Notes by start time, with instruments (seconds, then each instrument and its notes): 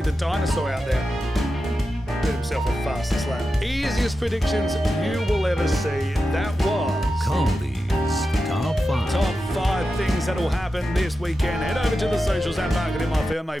0.04 fingered electric bass D#2, muted clean electric guitar stroke, kick, ride
0.31 fingered electric bass D#2, clean electric guitar D#3 A#3 C#4 G4, upright piano G3 A#3 C#4 D#4 G4, snare, ride
0.48 lead electric guitar A#5, muted clean electric guitar stroke, kick, snare, ride
0.66 lead electric guitar F5
0.77 fingered electric bass C2, lead electric guitar C#5, muted clean electric guitar stroke, snare, ride
0.91 fingered electric bass A#1, clean electric guitar A#2 F3 G#3 D4, horn section A#3 D4 G#4, lead electric guitar A#4, kick, snare, ride
1.10 lead electric guitar G#4
1.20 fingered electric bass A#1, muted clean electric guitar stroke, snare, ride
1.24 lead electric guitar F4
1.35 fingered electric bass D2, clean electric guitar A#2 F3 G#3 D4, kick, snare, ride
1.39 lead electric guitar C#4
1.54 lead electric guitar A#3
1.63 fingered electric bass D2, upright piano G#3 A#3 D4 F4 G#4, muted clean electric guitar stroke, snare, ride
1.79 fingered electric bass A#1, muted clean electric guitar stroke, kick, ride
2.07 fingered electric bass A#1, clean electric guitar A#2 F3 G#3 D4, upright piano G#3 A#3 D4 F4 G4, horn section A#3 D4, snare, ride
2.23 fingered electric bass D2, muted clean electric guitar stroke, kick, snare, ride
2.51 fingered electric bass D2, muted clean electric guitar stroke, snare, ride
2.56 lead electric guitar A#5
2.65 fingered electric bass A#1, clean electric guitar A#2 F3 G#3 D4, upright piano G#3 A#3 D4 F4 G#4, kick, snare, ride
2.70 lead electric guitar G5
2.85 lead electric guitar F5
2.95 fingered electric bass A#1, muted clean electric guitar stroke, snare, ride
3.00 lead electric guitar D5
3.10 fingered electric bass D2, clean electric guitar A#2 F3 G#3 D4, kick, snare, ride
3.14 lead electric guitar D5
3.39 fingered electric bass D2, upright piano G#3 A#3 D4 F4 G#4, muted clean electric guitar stroke, snare, ride
3.54 fingered electric bass A#1, muted clean electric guitar stroke, kick, ride
3.83 fingered electric bass A#1, clean electric guitar A#2 F3 G#3 D4, upright piano G#3 A#3 D4 F4 A#4, snare, ride
3.97 fingered electric bass D2, muted clean electric guitar stroke, kick, snare, ride
4.26 fingered electric bass F2, muted clean electric guitar stroke, snare, ride
4.41 fingered electric bass D#2, clean electric guitar D#3 A#3 C#4 G4, upright piano G3 A#3 C#4 D#4 G4, horn section C#4 D#4 G4, lead electric guitar D#5, kick, snare, ride
4.69 fingered electric bass D#2, muted clean electric guitar stroke, snare, ride
4.84 fingered electric bass G2, clean electric guitar D#3 A#3 C#4 G4, kick, snare, ride
5.03 lead electric guitar C#5
5.13 fingered electric bass G2, muted clean electric guitar stroke, snare, ride
5.18 lead electric guitar A#4
5.28 fingered electric bass D#2, muted clean electric guitar stroke, kick, ride
5.33 lead electric guitar A#4
5.57 fingered electric bass D#2, clean electric guitar D#3 A#3 C#4 G4, upright piano G3 A#3 C#4 D#4 G4, horn section C#4 D#4 G4, snare, ride
5.72 fingered electric bass G2, muted clean electric guitar stroke, kick, snare, ride
6.00 fingered electric bass G2, muted clean electric guitar stroke, snare, ride
6.15 fingered electric bass D#2, clean electric guitar D#3 A#3 C#4 G4, upright piano G3 A#3 C#4 D#4 G4, kick, snare, ride
6.44 fingered electric bass D#2, muted clean electric guitar stroke, snare, ride
6.59 fingered electric bass G2, clean electric guitar D#3 A#3 C#4 G4, lead electric guitar A#5, kick, snare, ride
6.76 lead electric guitar A#5
6.87 fingered electric bass G2, upright piano G3 A#3 C#4 D#4 G4, muted clean electric guitar stroke, snare, ride
7.02 fingered electric bass D#2, lead electric guitar A#5, muted clean electric guitar stroke, kick, snare, ride
7.31 fingered electric bass D#2, clean electric guitar D#3 A#3 C#4 G4, upright piano G3 A#3 C#4 D#4 A#4, snare, ride
7.46 fingered electric bass G2, muted clean electric guitar stroke, kick, snare, ride
7.75 fingered electric bass G2, muted clean electric guitar stroke, snare, ride
7.89 fingered electric bass D#2, clean electric guitar D#3 A#3 C#4 G4, upright piano G3 A#3 C#4 D#4 G4, horn section C#4 D#4 G4, kick, ride
7.93 lead electric guitar A#5
8.19 fingered electric bass D#2, muted clean electric guitar stroke, snare, ride
8.23 lead electric guitar G5
8.33 fingered electric bass G2, clean electric guitar D#3 A#3 C#4 G4, kick, snare, ride
8.37 lead electric guitar F5
8.50 lead electric guitar E5
8.62 fingered electric bass G2, lead electric guitar D#5, muted clean electric guitar stroke, snare, ride
8.77 fingered electric bass D#2, lead electric guitar C5, muted clean electric guitar stroke, kick, ride
8.93 lead electric guitar A#4
9.06 fingered electric bass D#2, clean electric guitar D#3 A#3 C#4 G4, horn section C#4 D#4 G4, lead electric guitar G4, snare, ride
9.21 fingered electric bass G2, lead electric guitar F4, muted clean electric guitar stroke, kick, snare, ride
9.38 lead electric guitar D#4
9.49 fingered electric bass C2, upright piano F3 G#3 A#3 D4 G#4, lead electric guitar C4, muted clean electric guitar stroke, snare, ride
9.65 fingered electric bass A#1, clean electric guitar A#2 F3 G#3 D4, horn section A#3 D4 G#4, lead electric guitar A#3, kick, snare, ride
9.81 lead electric guitar A#3
9.93 fingered electric bass A#1, muted clean electric guitar stroke, snare, ride
10.08 fingered electric bass D2, clean electric guitar A#2 F3 G#3 D4, kick, snare, ride
10.37 fingered electric bass D2, upright piano F3 G#3 A#3 D4 F4, muted clean electric guitar stroke, snare, ride
10.52 fingered electric bass A#1, muted clean electric guitar stroke, kick, snare, ride
10.81 fingered electric bass A#1, clean electric guitar A#2 F3 G#3 D4, snare, ride
10.96 fingered electric bass D2, muted clean electric guitar stroke, kick, snare, ride
11.25 fingered electric bass D2, muted clean electric guitar stroke, snare, ride
11.39 fingered electric bass F1, clean electric guitar F2 D#3 A3 C4, horn section A3 D#4 F4, lead electric guitar G#5, kick, ride
11.68 fingered electric bass F1, lead electric guitar G5, muted clean electric guitar stroke, snare, ride
11.83 fingered electric bass A1, clean electric guitar F2 D#3 A3 C4, lead electric guitar F5, kick, snare, ride
12.00 lead electric guitar D#5
12.10 fingered electric bass A1, upright piano F3 A3 C4 D#4 F4, lead electric guitar D#5, muted clean electric guitar stroke, snare, ride
12.27 fingered electric bass F1, lead electric guitar C5, muted clean electric guitar stroke, kick, snare, ride
12.44 lead electric guitar G#4
12.55 fingered electric bass F1, clean electric guitar F2 D#3 A3 C4, horn section A3 D#4 F4, lead electric guitar G4, snare, ride
12.71 fingered electric bass A1, lead electric guitar F4, muted clean electric guitar stroke, kick, snare, ride
12.87 lead electric guitar D#4
12.98 fingered electric bass A1, upright piano F3 A3 C4 D#4 F4, lead electric guitar C4, muted clean electric guitar stroke, snare, ride
13.14 fingered electric bass F1, clean electric guitar F2 D#3 A3 C4, lead electric guitar G#3, kick, snare, ride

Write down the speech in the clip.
the dinosaur out there. Get himself a fastest lap. Easiest predictions you will ever see. That was Cody's Top 5. top five things that'll happen this weekend. Head over to the socials at Park It in my firmo,